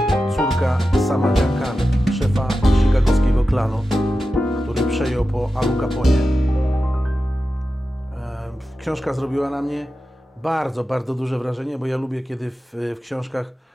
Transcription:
Already playing: A#3 C4 D#4
0.08 G2 G4 D#5 G5, brush sweep, kick, snare
0.12 C5
0.36 A#4 D#5 G5 A#5, muted upright bass stroke
0.50 F2, kick, snare, hi-hat pedal
0.79 snare
0.93 G2 C4 D#4 F#4 G#4, brush sweep, kick, snare
1.22 B3 D4 F4 G4
1.35 D2, kick, snare, hi-hat pedal
1.64 muted upright bass stroke, snare
1.78 B1, snare
1.92 high tom
2.06 muted upright bass stroke, high tom
2.21 G1, hi-hat pedal, mid tom
2.35 mid tom
2.50 snare
2.62 F1 G#3 C4 D#4 G4, brush sweep, kick, crash
3.06 G#3 C4 D#4 A#4, snare, hi-hat pedal
3.48 G#1, brush sweep, kick
3.91 G#3 C4 D#4 G4, snare, hi-hat pedal
4.20 muted upright bass stroke, snare
4.33 C#2 A#3 B3 D#4 F4, brush sweep, kick
4.76 A#3 B3 D#4 F4, snare, hi-hat pedal
5.04 snare
5.18 G#1, brush sweep, kick
5.62 A#3 B3 D#4 F4, snare, hi-hat pedal
5.90 snare
6.04 C2 C3 G3 A#3 D#4, kick, crash
6.33 cymbal swell
6.48 G4
6.55 C5
6.64 D#5
6.73 G5
6.83 C6
6.94 D#6
7.05 G6

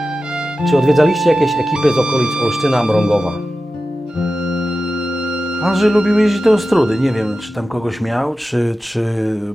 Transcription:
Already playing: D3 F3 A4 G5
0.24 F5
0.59 F3 A5
0.98 F4
1.37 D4
1.75 D3 D6
2.13 A4
2.91 F3
3.33 F4
3.74 D4
4.13 F2 F3 C4 F6
4.19 F4 A4

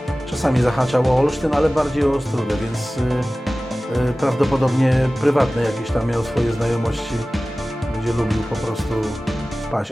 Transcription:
Already playing: D3 F3 A3 F4 A4
0.08 D2 D4 F4 A4 D5, kick, closed hi-hat
0.20 A4, closed hi-hat
0.32 D1 D4, open hi-hat
0.44 D4 F4 A4 D5, closed hi-hat
0.56 D2 D4, kick, snare, closed hi-hat
0.68 F5, closed hi-hat
0.80 D1 D4 F4 A4 D5, open hi-hat
0.93 A4, closed hi-hat
1.05 D2 D4, kick, snare, closed hi-hat
1.17 D4 F4 A4 D5, closed hi-hat
1.29 D1 D4, open hi-hat
1.41 D5, closed hi-hat
1.53 D2 D4 F4 A4 D5, kick, snare, closed hi-hat
1.65 F5, closed hi-hat
1.77 D1 D4 F4 A4 D5, open hi-hat
1.89 A4, closed hi-hat
2.01 A1 C3 E3 A3 C4 E4 A4 C5, kick, closed hi-hat
2.13 A4, closed hi-hat
2.26 A2 C4, open hi-hat
2.38 C4 E4 A4 C5, closed hi-hat
2.50 A1 C4, kick, snare, closed hi-hat
2.62 E5, closed hi-hat
2.74 A2 C4 E4 A4 C5, open hi-hat
2.86 A4, closed hi-hat
2.98 A1 C4, kick, closed hi-hat
3.10 C4 E4 A4 C5, closed hi-hat
3.22 A2 C4, open hi-hat
3.35 C5, closed hi-hat
3.47 A1 C4 E4 A4 C5, kick, snare, closed hi-hat
3.59 E5, closed hi-hat
3.71 A2 C4 E4 A4 C5, open hi-hat
3.83 A4, closed hi-hat
3.95 A1 C4 E4 A4 C5, kick, closed hi-hat
4.07 A4, closed hi-hat
4.19 A2 C4, open hi-hat
4.31 C4 E4 A4 C5, closed hi-hat
4.43 A1 C4, kick, snare, closed hi-hat
4.55 E5, closed hi-hat
4.68 A2 C4 E4 A4 C5, open hi-hat
4.80 A4, closed hi-hat
4.92 A1 C4, kick, snare, closed hi-hat
5.04 C4 E4 A4 C5, closed hi-hat
5.16 A2 C5, open hi-hat
5.28 C4, closed hi-hat
5.40 A1 C4 E4 A4 C5 E5, kick, snare, closed hi-hat
5.52 A4, closed hi-hat
5.64 A2 C4 E4 A4 C5, open hi-hat
5.77 A4, closed hi-hat
5.89 D2 D3 F3 D4 F4 A4 D5, kick, closed hi-hat
6.01 A4, closed hi-hat
6.13 D1 D4, open hi-hat
6.25 D4 F4 A4 D5, closed hi-hat
6.37 D2 D5, kick, snare, closed hi-hat
6.49 F5, closed hi-hat
6.61 D1 D4 F4 A4 D5, open hi-hat
6.73 A4, closed hi-hat
6.85 D2 D4, kick, closed hi-hat
6.97 D4 F4 A4 D5, closed hi-hat
7.10 D1 D4, open hi-hat
7.22 D5, closed hi-hat
7.34 D2 D4 F4 A4 D5, kick, snare, closed hi-hat
7.46 F5, closed hi-hat
7.58 D1 D4 F4 A4 D5, open hi-hat
7.70 A4, closed hi-hat
7.82 D2 D4 F4 A4 D5, kick, closed hi-hat
7.94 A4, closed hi-hat
8.06 D1 D4, open hi-hat
8.18 D4 F4 A4 D5, closed hi-hat
8.30 D2 D5, kick, snare, closed hi-hat
8.43 F5, closed hi-hat
8.55 D1 D4 F4 A4 D5, open hi-hat
8.67 A4, closed hi-hat
8.79 D2 D4, kick, snare, closed hi-hat
8.91 D4 F4 A4 D5, closed hi-hat
9.03 D1 D4, open hi-hat
9.15 D5, closed hi-hat
9.27 D2 D4 F4 A4 D5, kick, snare, closed hi-hat
9.39 F5, closed hi-hat
9.51 D1 D4 F4 A4 D5, open hi-hat
9.63 A4, closed hi-hat

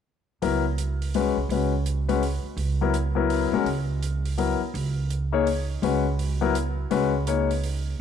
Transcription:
0.42 C#2 F#3 B3 E4 A#4, open hi-hat
0.78 closed hi-hat
1.02 open hi-hat
1.14 G#3 C#4 F#4 B4, open hi-hat
1.37 C2
1.49 C#2 G#3 C#4 F#4 B4, open hi-hat
1.86 closed hi-hat
2.09 G#3 C#4 F#4 B4, open hi-hat
2.23 open hi-hat
2.44 muted upright bass stroke
2.57 C#2, open hi-hat
2.81 F#3 B3 E4 A#4
2.94 closed hi-hat
3.15 F#3 B3 E4 A#4
3.30 open hi-hat
3.52 B1 G#3 C#4 F#4 A#4
3.64 C#2, open hi-hat
4.03 closed hi-hat
4.26 open hi-hat
4.38 F#3 B3 E4 A#4, open hi-hat
4.60 muted upright bass stroke
4.74 C#2, open hi-hat
5.10 closed hi-hat
5.32 A#3 D#4 G#4 C#5
5.47 open hi-hat
5.82 C#2 G#3 C#4 F#4 B4, open hi-hat
6.19 open hi-hat
6.41 F#3 B3 E4 A#4
6.55 closed hi-hat
6.91 C#2 G#3 C#4 F#4 B4, open hi-hat
7.27 A#3 D#4 G#4 C#5, closed hi-hat
7.51 open hi-hat
7.64 open hi-hat

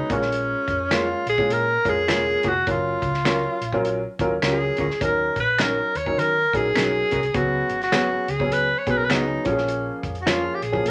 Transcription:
Already playing: G#3 C#4 D#4 F#4 B4
0.09 A#1 G#3 A#3 C#4 F4 G#4 A#4 C#5, kick, closed hi-hat
0.22 snare
0.32 closed hi-hat
0.68 F2, kick, closed hi-hat
0.91 G#3 A#3 C#4 F4 G#4 A#4 C#5, finger snap, snare, closed hi-hat
1.26 A#1 G#4, closed hi-hat
1.38 G#3 C#4 F4 G#4, kick
1.49 A#2 A#4, closed hi-hat
1.85 F2 G#3 C#4 F4 G#4 A#4, kick, closed hi-hat
2.08 E1 G#3 A#3 C#4 F4 G#4 A#4 C#5, finger snap, snare, closed hi-hat
2.43 F1 A#3 F4 G#4 C#5, kick, closed hi-hat
2.48 F#4
2.67 F#1 F#3 C#4 F4 A#4, kick, closed hi-hat
3.02 C#2, kick, closed hi-hat
3.14 snare
3.25 F#3 C#4 F4 A#4 C#5, finger snap, snare, closed hi-hat
3.61 A#1, closed hi-hat
3.73 F#3 C#4 F4 A#4, kick
3.85 closed hi-hat
4.19 D#2 F#3 C#4 F4 A#4, kick, closed hi-hat
4.42 C#2 F#3 C#4 F4 A#4 C#5, finger snap, snare, closed hi-hat
4.47 G#4
4.77 D2 C#4 F4 A#4 C#5, kick, closed hi-hat
4.91 snare
5.01 D#2 F#3 C#4 D#4 A#4, kick, closed hi-hat
5.36 A#1, kick, closed hi-hat
5.40 B4
5.59 F#3 C#4 D#4 F#4 A#4 C#5, finger snap, snare, closed hi-hat
5.95 D#2 C#5, closed hi-hat
6.06 F#3 C#4 D#4 A#4, kick
6.18 D#3 A#4, closed hi-hat
6.53 A#1 F#3 C#4 D#4 G#4 A#4, kick, closed hi-hat
6.75 B1 F#3 C#4 D#4 F#4 A#4 C#5, finger snap, snare, closed hi-hat
7.11 C2 C#4 F#4 A#4 C#5, kick, closed hi-hat
7.23 closed hi-hat
7.34 C#2 F#3 B3 C#4 F#4 G#4, kick, closed hi-hat
7.70 G#1, closed hi-hat
7.82 F#4, snare, closed hi-hat
7.92 F#3 B3 C#4 F#4 G#4 C#5, finger snap, snare, closed hi-hat
8.28 C#2 G#4, closed hi-hat
8.40 F#3 B3 C#4 G#4, kick
8.52 B4, closed hi-hat
8.78 C#5
8.86 B1 F#3 B3 C#4 G#4, kick, closed hi-hat
8.91 B4
8.98 A#4
9.05 B4
9.09 C#2 F#3 B3 C#4 D#4 F#4 G#4 C#5, finger snap, snare, closed hi-hat
9.45 A#1 F3 A#3 C#4 F4 F#4 G#4 C#5, kick, closed hi-hat
9.52 G#4
9.58 snare
9.68 closed hi-hat
10.03 F2, kick, closed hi-hat
10.15 closed hi-hat
10.22 F#4
10.26 F3 A#3 C#4 F4 G#4 C#5, finger snap, snare, closed hi-hat
10.55 G4
10.62 A#1 G#4, closed hi-hat
10.72 F3 A#3 C#4 G#4, kick
10.85 A#2, closed hi-hat

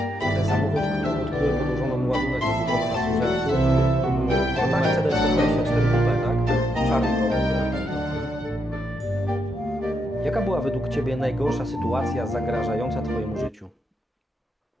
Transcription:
Already playing: G5 A#5
0.21 G1 G2 B3 E4 D5 G5 B5, tam-tam
0.48 A3 D4 G4 C5 F#5 A5
0.76 D2 G3 D4 B4 D5 G5
1.04 E3 D4 G4 C5 E5
1.31 B1 B2 D3 B3 G4 B4 D5
1.59 D4 G4
1.86 B1 B2 D4
2.13 B3 D4 G4 D5 G5 B5
2.41 A1 A2 C4 E4 E5 A5 C6
2.68 B3 E4 A4 D5 G5 B5
2.94 E1 E2 A3 F#4 C5 E5 A5
3.22 F#3 E4 A4 D5 F#5
3.49 C2 C3 E3 E4 A4 C5 E5
3.76 E4 A4
4.03 C2 C3 F#4
4.29 G3 E4 A4 B4 E5 G5
4.56 A1 A2 A3 C4 C5 F#5 A5
4.84 G3 D4 F#4 A#4 D#5 G5
5.11 A1 A2 F#3 D4 A4 D5 F#5
5.38 D#3 D4 F#4 G4 C5 D#5
5.65 A#1 A#2 D3 D4 G4 A#4 D5
5.92 D4 F4 G4
6.20 A#1 A#2
6.47 A3 D4 G4 C5 F5 A5
6.75 C2 C3 A#3 D#4 D#5 G5 A#5
7.02 A3 D#4 G4 C5 F5 A5
7.30 C2 C3 G3 D#4 A#4 D#5 G5
7.59 D#4 A4
7.72 F3 A4 D5 F5
7.86 D2 D3 F#3 D4 A4 D5 F#5
8.15 D4 A4
8.43 A1 A2 A4
8.71 D4 A4 D5
9.00 G1 G2 A#3 G4 D5, triangle
9.27 A#3 G4 D5 G5
9.55 D2 F5
9.82 A#3 G4 D5 D#5
10.09 A#1 A#2 D5
10.36 A#3 G4 D5
10.65 A#1 A#2
10.90 A#3 G4 D5
11.19 A#1 A#2 A#3 D4 F5
11.45 A#3 F4 D5 A#5
11.73 F1 F2 A5
12.00 A#3 F4 D5 G5
12.27 D2 D3 F4 F5
12.53 A#3 F4 A#4 D5
12.81 D2 D3
13.08 A#3 F4 A#4 D5
13.34 C2 C3 G3 G4 C5 D#5

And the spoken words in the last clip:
A ten samochód, pod który podłożono mu ładunek wybuchowy na Służewcu, to, było, to, To był tak? Mercedes 124 Coupe, tak? Tak. Czarny kolor, z tego Tak. co pamiętam. Mhm. Jaka była według Ciebie najgorsza sytuacja zagrażająca Twojemu życiu?